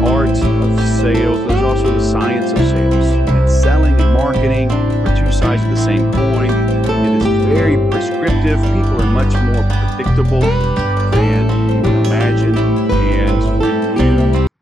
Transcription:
Already playing: A1 A2 G3 E4 G4
0.06 G3 C4
0.27 C4
0.42 A1 A2 E4 G4
0.62 E4
0.78 G3 G4
0.98 C4
1.14 A2 A4
1.34 E4
1.49 G1 G3 G4
1.69 C4
1.84 A2 C4
2.21 G3 F4 G4
2.41 C4
2.56 C2 C3 G3 E4
2.76 E4
2.91 G3 C4
3.11 C4
3.27 C2 C3 E4
3.47 E4
3.62 G3 G4
3.83 C4
3.99 C3 E4
4.19 E4
4.33 A1 G3 G4
4.54 C4
4.70 C3 C4 D4
4.90 E4
5.06 G1 G3 G4
5.26 C4
5.42 A1 A2 G3 E4
5.63 E4
5.77 G3 C4
5.97 C4
6.13 A1 A2 E4
6.18 G4
6.34 E4
6.49 G3 G4
6.68 C4
6.84 A2
6.89 A4
7.04 E4
7.20 G1 G3 G4
7.25 G4
7.40 C4
7.55 A2 C4
7.91 G3 F4 G4
8.11 C4
8.27 G1 D3 G3 E4
8.47 G4
8.63 G3 D4
8.83 D4
8.99 G1 G3 B3
9.19 G4
9.34 D4 G4
9.54 D4
9.70 G3 B3
9.88 G4
10.04 E1 D4 G4
10.25 D4
10.41 G3 B4
10.60 G4
10.76 G1 D4 G4
10.97 D4
11.12 A1 A2 G3 A4
11.33 E4
11.49 G3 C4
11.69 C4
11.84 A1 A2 D4 G4
12.04 E4
12.20 G3 G4
12.41 C4
12.54 A2 E4 G4
12.76 E4
12.89 G1 G3 G4 B4
13.12 C4
13.27 A2 C4
13.46 E4
13.60 G3 G4 A4
13.82 C4
13.96 C2 C3 G3 G4
14.18 E4
14.33 G3 C4

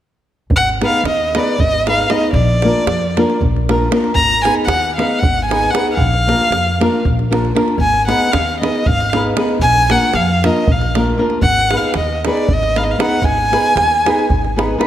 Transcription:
0.50 G#1, davul low
0.56 F#5
0.81 B3 D#4 G#4 B4, davul high
0.85 F5
1.04 D#2, davul high
1.09 D#5
1.35 B3 D#4 G#4 B4 D5, davul high
1.48 davul high
1.59 G#1 D#5, davul low
1.73 davul high
1.87 B3 D#4 G#4 B4 F5, davul high
2.10 B3 D#4 G#4 B4 D#5, davul high
2.22 davul high
2.33 A#1 D5, davul low
2.62 A#3 D4 F4 A#4, davul high
2.86 F2, davul high
3.17 A#3 D4 F4 A#4, davul high
3.30 davul high
3.41 A#1, davul low
3.56 davul high
3.69 A#3 D4 F4 A#4, davul high
3.91 A#3 D4 F4 A#4, davul high
4.04 davul high
4.15 G#1 A#5, davul low
4.42 B3 D#4 G#4 G#5, davul high
4.47 B4
4.66 D#2 F#5, davul high
4.96 B3 D#4 G#4 F5, davul high
5.00 B4
5.11 davul high
5.19 G#1 F#5
5.23 davul low
5.38 davul high
5.45 G#5
5.50 B3 D#4 G#4 B4, davul high
5.71 B3 F#5
5.75 D#4 G#4 B4, davul high
5.87 davul high
5.92 F5 F#5
5.97 A#1, davul low
6.14 davul high
6.27 A#3 D4 F4 A#4, davul high
6.41 davul high
6.51 F2, davul high
6.67 davul high
6.80 A#3 D4 F4 A#4, davul high
7.05 A#1, davul low
7.19 davul high
7.31 A#3 D4 F4 A#4, davul high
7.45 davul high
7.55 A#3 D4 F4 A#4, davul high
7.68 davul high
7.78 G#1 G#5, davul low
8.07 B3 D#4 G#4 B4 F#5, davul high
8.31 D#2 F5, davul high
8.61 B3 D#4 G#4 B4 D#5, davul high
8.76 davul high
8.86 G#1 F5, davul low
9.00 davul high
9.13 B3 D#4 G#4 B4, davul high
9.36 B3 D#4 G#4 B4, davul high
9.49 davul high
9.59 A#1 G#5, davul low
9.89 A#3 D4 F4 A#4 F#5, davul high
10.14 F2 F5, davul high
10.44 A#3 D4 F4 A#4 D#5, davul high
10.57 davul high
10.68 A#1, davul low
10.72 F5
10.81 davul high
10.95 A#3 D4 F4 A#4, davul high
11.18 A#3 D4 F4 A#4
11.30 davul high
11.42 G#1 F#5, davul low
11.71 B3 D#4 G#4 B4, davul high
11.77 F5
11.94 D#2 D#5, davul high
12.25 B3 D#4 G#4 B4, davul high
12.29 D5
12.37 davul high
12.49 G#1, davul low
12.53 D#5
12.63 davul high
12.76 B3 D#4 G#4 B4 F5, davul high
12.84 D#5
12.91 F5
12.98 B3 D#4 G#4 B4, davul high
13.03 F#5
13.11 davul high
13.22 G#1 G#5, davul low
13.38 davul high
13.52 B3 D#4 G#4 B4, davul high
13.66 davul high
13.75 D#2, davul high
14.06 B3 D#4 G#4 B4, davul high
14.19 davul high
14.30 G#1, davul low
14.45 davul high
14.56 B3 D#4 G#4 B4, davul high
14.78 B3 D#4 G#4 B4, davul high

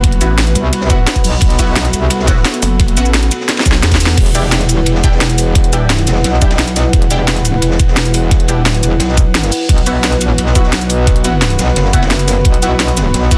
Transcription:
Already playing: F#1 B3 F#4 B4 F#5 B5
0.04 kick, closed hi-hat, ride
0.12 closed hi-hat
0.21 A1 B3 E4 F#4, closed hi-hat, ride, shaker
0.38 snare, closed hi-hat, ride
0.47 closed hi-hat, ride
0.55 C2, closed hi-hat, ride, shaker
0.73 closed hi-hat, ride
0.81 snare
0.90 B3 E4 F#4, kick, closed hi-hat, ride, shaker
1.07 snare, closed hi-hat, ride
1.16 kick, closed hi-hat, shaker
1.24 B1, open hi-hat, shaker
1.41 B1 A4, kick, closed hi-hat, ride
1.50 closed hi-hat
1.59 B3 E4 F#4, kick, closed hi-hat, ride, shaker
1.76 B1, snare, closed hi-hat, ride
1.85 snare, closed hi-hat
1.93 C2, closed hi-hat, ride, shaker
2.10 closed hi-hat, ride
2.19 snare
2.27 B3 E4 F#4, kick, snare, closed hi-hat, ride, shaker
2.37 snare
2.45 snare, closed hi-hat, ride
2.54 closed hi-hat, shaker
2.62 F#1, open hi-hat, ride, shaker
2.80 kick, closed hi-hat, ride
2.88 closed hi-hat
2.97 A1 B3 E4 F#4, closed hi-hat, ride, shaker
3.05 shaker
3.14 snare, closed hi-hat, ride
3.23 closed hi-hat, ride
3.31 closed hi-hat, ride, shaker
3.41 snare
3.49 snare, closed hi-hat, ride
3.57 snare, ride
3.60 snare
3.66 B1, kick, snare, closed hi-hat, ride, shaker
3.72 snare, ride
3.74 snare
3.83 E2, snare, closed hi-hat, ride
3.91 kick, snare, closed hi-hat, ride, shaker
3.95 snare
4.00 E2, open hi-hat, shaker
4.06 snare
4.17 E1 E4 B4 F#5, kick, closed hi-hat, crash, ride
4.25 B4, closed hi-hat
4.35 E1 D4 E4 G4, closed hi-hat, ride, shaker
4.51 snare, closed hi-hat, ride
4.60 snare, closed hi-hat
4.69 closed hi-hat, ride, shaker
4.86 E1, closed hi-hat, ride
4.95 snare
5.04 D4 E4 G4, kick, closed hi-hat, ride, shaker
5.08 F#5
5.12 snare
5.20 E1, snare, closed hi-hat, ride
5.30 closed hi-hat, shaker
5.38 open hi-hat, ride, shaker
5.55 kick, closed hi-hat, ride
5.64 closed hi-hat
5.73 D4 E4 G4, closed hi-hat, ride, shaker
5.89 snare, closed hi-hat, ride
5.98 closed hi-hat, ride
6.07 E1, snare, closed hi-hat, ride, shaker
6.16 snare
6.24 B1, snare, closed hi-hat, ride
6.34 snare
6.42 D4 E4 G4, kick, closed hi-hat, ride, shaker
6.51 snare, ride
6.59 snare, closed hi-hat
6.67 closed hi-hat, ride, shaker
6.76 snare, open hi-hat, ride, shaker
6.93 E1, kick, closed hi-hat, ride
7.02 closed hi-hat
7.10 E1 D4 E4 G4, closed hi-hat, ride, shaker
7.28 snare, closed hi-hat, ride
7.36 snare, closed hi-hat
7.45 closed hi-hat, ride, shaker
7.62 E1, closed hi-hat, ride
7.71 snare
7.80 kick, closed hi-hat, ride, shaker
7.88 snare
7.96 E1, snare, closed hi-hat, ride
8.05 closed hi-hat, shaker
8.14 open hi-hat, ride, shaker
8.31 kick, closed hi-hat, ride
8.40 closed hi-hat
8.48 D4 E4 G4, closed hi-hat, ride, shaker
8.57 D#1
8.66 snare, closed hi-hat, ride
8.74 closed hi-hat, ride
8.83 E1, closed hi-hat, ride, shaker
9.00 B1, snare, closed hi-hat, ride
9.09 snare
9.17 kick, closed hi-hat, ride, shaker
9.34 snare, closed hi-hat, ride
9.43 snare, closed hi-hat, shaker
9.51 open hi-hat, shaker
9.69 B1 B3 F#4, kick, closed hi-hat, ride
9.78 closed hi-hat
9.86 B1 B3 E4 F#4, closed hi-hat, ride, shaker
10.04 snare, closed hi-hat, ride
10.12 snare, closed hi-hat
10.21 closed hi-hat, ride, shaker
10.38 B1, closed hi-hat, ride
10.46 snare
10.55 B3 E4 F#4, kick, closed hi-hat, ride, shaker
10.63 snare
10.73 B1, snare, closed hi-hat, ride
10.81 closed hi-hat, shaker
10.89 open hi-hat, ride, shaker
10.98 B5
11.07 kick, closed hi-hat, ride
11.16 closed hi-hat
11.24 B3 E4 F#4, closed hi-hat, ride, shaker
11.42 snare, closed hi-hat, ride
11.50 closed hi-hat, ride
11.59 B1, snare, closed hi-hat, ride, shaker
11.68 snare
11.76 F#1, snare, closed hi-hat, ride
11.85 snare
11.93 B3 E4 F#4, kick, closed hi-hat, ride, shaker
12.02 snare, ride
12.11 snare, closed hi-hat
12.19 closed hi-hat, ride, shaker
12.28 snare, open hi-hat, ride, shaker
12.45 B1, kick, closed hi-hat, ride
12.54 closed hi-hat
12.62 B1 B3 E4 F#4, closed hi-hat, ride, shaker
12.79 snare, closed hi-hat, ride
12.88 snare, closed hi-hat
12.97 snare, closed hi-hat, ride, shaker
13.14 B1, snare, closed hi-hat, ride
13.22 snare
13.31 B3 E4 F#4, kick, closed hi-hat, ride, shaker

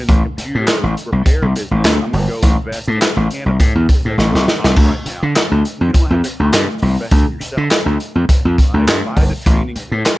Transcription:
0.09 A1, kick, closed hi-hat
0.38 muted slap bass stroke, closed hi-hat
0.55 A2
0.67 snare, clap, closed hi-hat
0.83 A1
0.97 closed hi-hat
1.12 C2
1.26 kick, closed hi-hat
1.42 C2
1.56 closed hi-hat
1.71 A1
1.84 D2, snare, clap, closed hi-hat
2.13 G1, open hi-hat
2.42 A1, kick, closed hi-hat
2.72 muted slap bass stroke, closed hi-hat
2.88 A2
3.01 snare, clap, closed hi-hat
3.17 A1
3.31 closed hi-hat
3.46 C2
3.60 A2, kick, closed hi-hat
3.75 E2
3.89 kick, closed hi-hat
4.05 A2
4.18 A1, snare
4.35 C2, snare
4.48 snare
4.64 C2, snare
4.76 D2, kick, splash
5.06 muted slap bass stroke, closed hi-hat
5.23 D3
5.35 snare, clap, closed hi-hat
5.51 D2
5.65 closed hi-hat
5.81 F2
5.94 muted slap bass stroke, kick, closed hi-hat
6.10 F2
6.24 closed hi-hat
6.40 D2
6.53 G2, snare, clap, closed hi-hat
6.82 C2, open hi-hat
7.11 D2, kick, closed hi-hat
7.40 muted slap bass stroke, closed hi-hat
7.57 D3
7.70 snare, clap, closed hi-hat
7.86 D2
8.00 closed hi-hat
8.15 F2
8.29 muted slap bass stroke, kick, closed hi-hat
8.45 F2
8.58 kick, closed hi-hat
8.74 D2
8.87 G2, snare, clap, closed hi-hat
9.17 G1, kick, open hi-hat
9.46 A1, kick, closed hi-hat
9.76 muted slap bass stroke, closed hi-hat
9.92 A2
10.05 snare, clap, closed hi-hat

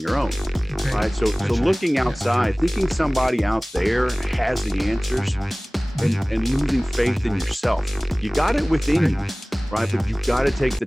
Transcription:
0.07 kick, snare, closed hi-hat, shekere
0.21 G1, shekere
0.32 open hi-hat, shekere
0.45 F1, closed hi-hat, shekere
0.55 G1, kick, closed hi-hat, shekere
0.69 shekere
0.79 open hi-hat, shekere
0.92 G1, closed hi-hat, shekere
1.02 kick, snare, closed hi-hat, shekere
1.16 G1, shekere
1.26 open hi-hat, shekere
1.39 G2, closed hi-hat, shekere
1.49 kick, closed hi-hat, shekere
1.63 shekere
1.73 snare, open hi-hat, shekere
1.87 closed hi-hat, shekere
1.97 kick, snare, closed hi-hat, shekere
2.09 shekere
2.21 G2, open hi-hat, shekere
2.33 closed hi-hat, shekere
2.44 kick, closed hi-hat, shekere
2.57 G1, shekere
2.68 open hi-hat, shekere
2.81 F1, closed hi-hat, shekere
2.91 kick, snare, closed hi-hat, shekere
3.05 shekere
3.15 G1, open hi-hat, shekere
3.28 closed hi-hat, shekere
3.39 kick, closed hi-hat, shekere
3.51 shekere
3.62 open hi-hat, shekere
3.75 A#1, closed hi-hat, shekere
3.85 kick, snare, closed hi-hat
3.99 shekere
4.09 open hi-hat, shekere
4.23 G1, closed hi-hat, shekere
4.33 G1, kick, closed hi-hat, shekere
4.47 shekere
4.56 open hi-hat, shekere
4.70 G1, closed hi-hat, shekere
4.80 kick, snare, closed hi-hat, shekere
4.93 G1, shekere
5.04 open hi-hat, shekere
5.17 G2, closed hi-hat, shekere
5.27 kick, closed hi-hat, shekere
5.41 shekere
5.51 snare, open hi-hat, shekere
5.64 closed hi-hat, shekere
5.74 kick, snare, closed hi-hat, shekere
5.87 shekere
5.98 G2, open hi-hat, shekere
6.11 closed hi-hat, shekere
6.22 kick, closed hi-hat, shekere
6.35 G1, shekere
6.46 open hi-hat, shekere
6.59 F1, closed hi-hat, shekere
6.69 kick, snare, closed hi-hat, shekere
6.83 shekere
6.93 G1, open hi-hat, shekere
7.06 G2, closed hi-hat, shekere
7.17 kick, closed hi-hat, shekere
7.29 shekere
7.40 A1, open hi-hat, shekere
7.53 closed hi-hat, shekere
7.63 kick, snare, closed hi-hat, shekere
7.77 G1, shekere
7.87 open hi-hat, shekere
8.01 F1, closed hi-hat, shekere
8.11 G1, kick, closed hi-hat, shekere
8.24 shekere
8.35 open hi-hat, shekere
8.48 G1, closed hi-hat, shekere
8.58 kick, snare, closed hi-hat, shekere
8.72 G1, shekere
8.82 open hi-hat, shekere
8.95 G2, closed hi-hat, shekere
9.06 kick, closed hi-hat, shekere
9.19 shekere
9.29 snare, open hi-hat, shekere
9.42 closed hi-hat, shekere
9.52 kick, snare, closed hi-hat, shekere
9.66 shekere
9.76 G2, open hi-hat, shekere
9.90 closed hi-hat, shekere
10.00 kick, closed hi-hat, shekere
10.12 G1, shekere
10.23 open hi-hat, shekere
10.37 F1, closed hi-hat, shekere
10.47 kick, snare, closed hi-hat, shekere
10.61 shekere
10.70 G1, snare, open hi-hat, shekere

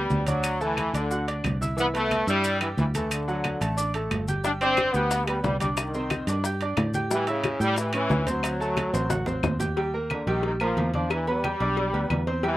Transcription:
Already playing: G3 B3 B4 B5
0.10 D2, high conga, low timbale, maracas
0.27 F#3 D4 D5 D6, high conga, high timbale, maracas
0.44 high conga, high timbale, claves, maracas
0.61 E3 A3 A4 A5, high conga, maracas
0.77 high conga, high timbale, low timbale, claves, maracas
0.94 D2 D3 D4 D5 D6, high timbale, maracas
1.11 F#4 F#5 F#6, maracas
1.28 D4 D5 D6, high conga, high timbale, maracas
1.44 C2, high conga, high timbale, low timbale, claves, maracas
1.61 E4 E5 E6, high conga, maracas
1.77 E3 B3 E4 E5, high conga, maracas
1.94 A3 B3 B4 B5, high conga, high timbale, maracas
2.11 high conga, high timbale, low timbale, claves, maracas
2.27 G2 G3 E4 E5 E6, high conga, maracas
2.44 high conga, high timbale, maracas
2.61 E3 G3 G4 G5, high conga, high timbale, claves, maracas
2.77 D2 E3, high conga, low timbale, maracas
2.95 E3 A3 A4 A5, high conga, high timbale, maracas
3.11 D3, high conga, high timbale, claves, maracas
3.28 F#3 F#4 F#5, high conga, maracas
3.44 high conga, high timbale, low timbale, claves, maracas
3.61 A1 A3 A4 A5, high conga, high timbale, maracas
3.77 D4 D5 D6, high conga, maracas
3.94 A3 A4 A5, high conga, high timbale, maracas
4.11 G1, high conga, high timbale, low timbale, claves, maracas
4.28 G4 G5 G6, high conga, maracas
4.44 G3 D4 G4 G5, high bongo, high conga, maracas
4.61 C4 D4 D5 D6, high bongo, high conga, high timbale, maracas
4.77 high bongo, high conga, high timbale, low timbale, claves, maracas
4.93 D2 B3 G4 G5 G6, high bongo, maracas
5.11 high bongo, high conga, high timbale, maracas
5.26 G3 B3 B4 B5, high bongo, high conga, high timbale, claves, maracas
5.43 C2 G3, high bongo, low bongo, high conga, low timbale, maracas
5.60 G3 D4 D5 D6, high conga, high timbale, maracas
5.77 D#3, high bongo, high conga, high timbale, claves, maracas
5.94 C4 C5 C6, high bongo, high conga, maracas
6.10 high bongo, high conga, high timbale, low timbale, claves, maracas
6.27 G2 D4 D5 D6, high conga, high timbale, maracas
6.44 G4 G5 G6, high bongo, high conga, maracas
6.61 D4 D5 D6, high bongo, high conga, high timbale, maracas
6.77 A2, high bongo, low bongo, high conga, high timbale, low timbale, claves, maracas
6.94 G4 G5 G6, high bongo, high conga, maracas
7.10 E3 G3 G4 G5, high bongo, high conga, maracas
7.27 C#3 E4 E5 E6, high bongo, high conga, high timbale, maracas
7.44 high bongo, high conga, high timbale, low timbale, claves, maracas
7.60 A2 G3 G4 G5 G6, high bongo, high conga, maracas
7.76 E3, high bongo, high conga, high timbale, maracas
7.93 E3 C#4 C#5 C#6, high bongo, high conga, high timbale, claves, maracas
8.09 D2, high bongo, low bongo, high conga, low timbale, maracas
8.27 F#3 C4 C5 C6, high conga, high timbale, maracas
8.43 high bongo, high conga, high timbale, claves, maracas
8.60 A3 A4 A5, high bongo, high conga, maracas
8.77 high bongo, high conga, high timbale, low timbale, claves, maracas
8.93 A1 C4 C5 C6, high timbale, maracas
9.09 F#4 F#5 F#6, high bongo, high conga, high timbale, maracas
9.26 C4 C5 C6, high bongo, low conga, low timbale, maracas
9.43 D#2, high bongo, low bongo, low conga, low timbale, claves, maracas
9.59 G4 G5 G6, high bongo, low conga, low timbale, maracas
9.76 G3 G4 G5, cowbell, low agogo
9.94 A#3 A#4 A#5, high conga
10.10 D3, cowbell, high conga, low timbale, low agogo, claves
10.27 A#1 D#3 G3 G4 G5, cowbell, high conga, low agogo
10.43 D#3, cowbell, high conga
10.60 F3 A#3 A#4 A#5, high conga, low agogo, claves
10.77 E2, cowbell, high conga, low timbale, low agogo
10.94 F3 D4 D5 D6, cowbell, high conga
11.10 E3, cowbell, low agogo, claves
11.27 G3 B3 B4 B5, high conga, low agogo
11.44 G4 G5 G6, cowbell, high conga, low timbale, low agogo, claves
11.60 B1 D4 D5 D6, cowbell, low agogo
11.77 cowbell, high conga
11.93 D2 B3 B4 B5, high conga, low agogo
12.10 E2, cowbell, high conga, low timbale, low agogo, claves
12.27 C4 C5 C6, cowbell
12.43 E3 G3 G4 G5, cowbell, high conga, low agogo

